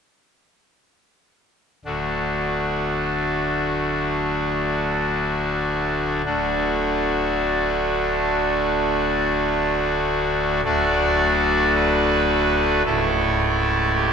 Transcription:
pipe organ
1.85 D1 D2 A3 D4 F#4
6.25 D1 D2 A3 D4 F#4
10.65 D1 D2 A3 D4 F#4 D5
11.75 B4
12.86 C#1 C#2 A3 E4 A4
13.96 G4

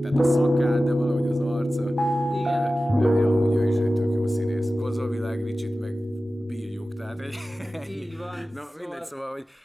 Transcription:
tine electric piano
Already playing: B3 D#4 F4 G#4
0.12 C#3 B3 D#4
0.18 E4 B4
0.24 F4
1.98 G#5
2.46 F5
2.89 G#2 B3
2.97 D#4 F#4
3.05 A#4

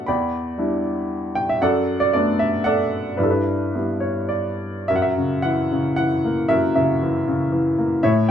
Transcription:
upright piano
0.07 E2 D5 G5 B5
0.58 G3 D4 E4
1.35 G5
1.49 E5
1.61 F#2 A4 D5 F#5
2.00 D5
2.13 A3 B3 D4 D5
2.39 E5
2.64 A4 D5 F#5
3.17 G2 D4 E4 B4
3.23 A4
3.30 D4 E4 B4
3.75 G3 B3 E4
4.00 C#5
4.29 D5
4.88 F#2 A#4 E5
4.96 F#5
5.02 E5
5.17 C#3
5.42 E3 F#5
5.72 C#3
5.96 E3 F#5
6.25 A#3
6.49 F#2 A#4 E5
6.75 C#3 A#4 E5
7.02 E3
7.27 C#3
7.52 E3
7.78 A#3
8.03 A2 C#5 E5

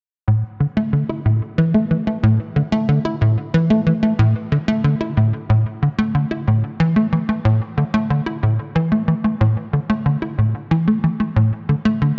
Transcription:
analog synth bass
0.28 A2
0.60 D3
0.77 A3
0.93 D3
1.09 E4
1.25 A2
1.58 E3
1.74 A3
1.91 E3
2.07 A3
2.23 A2
2.56 D3
2.72 A3
2.89 D3
3.05 E4
3.21 A2
3.54 E3
3.70 A3
3.86 E3
4.03 A3
4.19 A2
4.52 D3
4.68 A3
4.84 D3
5.01 E4
5.17 A2
5.50 A2
5.82 D3
5.98 A3
6.15 D3
6.31 E4
6.48 A2
6.80 E3
6.96 A3
7.12 E3
7.29 A3
7.45 A2
7.77 D3
7.94 A3
8.10 D3
8.26 E4
8.43 A2
8.76 E3
8.92 A3
9.08 E3
9.24 A3
9.41 A2
9.73 D3
9.90 A3
10.06 D3
10.22 E4
10.38 A2
10.71 E3
10.88 A3
11.04 E3
11.20 A3
11.36 A2
11.69 D3
11.85 A3
12.02 D3

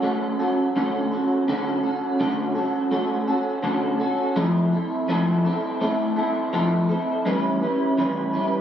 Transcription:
clean electric guitar
0.02 A3 C#4 F#4 A4
0.39 C#4 F#4 A4
0.76 D3 A3 C#4 F#4 A4
1.12 C#4 F#4 A4
1.48 D3 A3 C#4 F#4 A4
1.83 C#4 F#4 A4
2.20 D3 A3 C#4 F#4 A4
2.55 C#4 F#4 A4
2.91 A3 C#4 F#4 A4
3.27 C#4 F#4 A4
3.63 D3 A3 C#4 F#4 A4
3.99 C#4 F#4 A4
4.36 F3 A3 C4 E4 A4
4.72 C4 E4 A4
5.08 F3 A3 C4 E4 A4
5.45 C4 E4 A4
5.81 A3 C4 E4 A4
6.16 C4 E4 A4
6.53 F3 A3 C4 E4 A4
6.89 C4 E4 A4
7.25 A2 E3 G3 C#4 E4 B4
7.62 G3 C#4 E4 B4
7.98 A2 E3 G3 C#4 E4 B4
8.33 G3 C#4 E4 B4

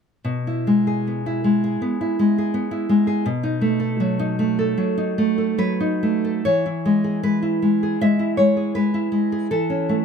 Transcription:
nylon-string guitar
0.24 B2
0.47 E4
0.67 G#3
0.87 G#4
1.07 B3
1.26 E4
1.44 G#3
1.64 G#4
1.82 B3
2.01 E4
2.19 G#3
2.38 G#4
2.54 B3
2.71 E4
2.89 G#3
3.07 G#4
3.26 B2
3.43 D#4
3.61 A3
3.80 A4
4.00 F#3
4.19 D#4
4.39 A3
4.59 A4
4.78 F#3
4.98 D#4
5.18 A3
5.38 A4
5.58 F#3 B4
5.80 D#4
6.03 A3
6.24 A4
6.45 E3 C#5
6.66 E4
6.86 G#3
7.04 G#4
7.23 G#3 B4
7.42 E4
7.62 G#3
7.83 G#4
8.01 G#3 E5
8.19 E4
8.37 G#3 C#5
8.57 G#4
8.75 G#3 B4
8.94 E4
9.12 G#3
9.32 G#4
9.51 E3 A4
9.70 C#4
9.89 A3

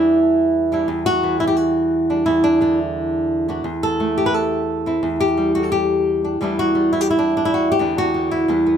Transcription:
nylon-string guitar
Already playing: E2 E3 G3 D4 E4
0.72 G3 D4 E4
0.88 E2
1.06 F#4
1.23 E3
1.40 E4
1.47 G4
1.57 F#4
2.10 G3 D4
2.26 E2 E4
2.44 D4
2.61 D3 D4
3.48 B3 D4 F#4
3.64 E2
3.83 A4
4.00 A3
4.18 G4
4.26 B4
4.34 A4
4.86 C4 E4
5.03 E2
5.20 G4
5.37 G3
5.55 F#4
5.63 A4
5.72 G4
6.25 D4
6.41 E2 G3 B3 D4 E4
6.59 F#4
6.75 G3
6.93 E4
7.01 G4
7.10 E4
7.19 D4
7.37 D4
7.45 E4
7.54 F#4
7.72 G4
7.79 E2 D3 B3 D4
7.98 F#4
8.14 D3
8.31 E4
8.48 E2 G3 B3
8.66 B3

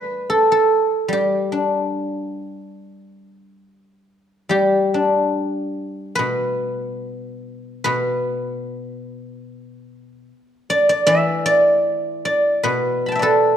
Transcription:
guzheng
Already playing: G3 G4 A4 B4 D5
0.30 A4
0.52 A4
1.08 G3
1.13 G4
1.52 D4
4.49 G3 G4
4.94 D4
6.15 B2 B4
7.84 B2 B4
10.70 D5
10.89 D5
11.07 E3 E5
11.46 D5
12.25 D5
12.63 B2 B4
13.06 A5 B5
13.12 E5 G5
13.19 A4 B4 D5

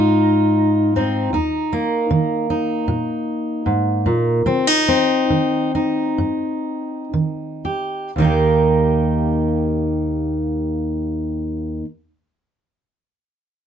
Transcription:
steel-string acoustic guitar
Already playing: G#2 D#4 F4
0.96 C4 D#4
1.33 D#2 D#4
1.73 A#3
2.11 D#3
2.50 D#4
2.88 A#2
3.66 G#2
4.06 A#2
4.46 C3 C4
4.67 D#4
4.88 C4
5.30 D#3
5.75 D#4
6.18 G2
7.14 D#3
7.65 G4
8.16 D#2 D#3
8.20 A#3 D#4
8.24 G4

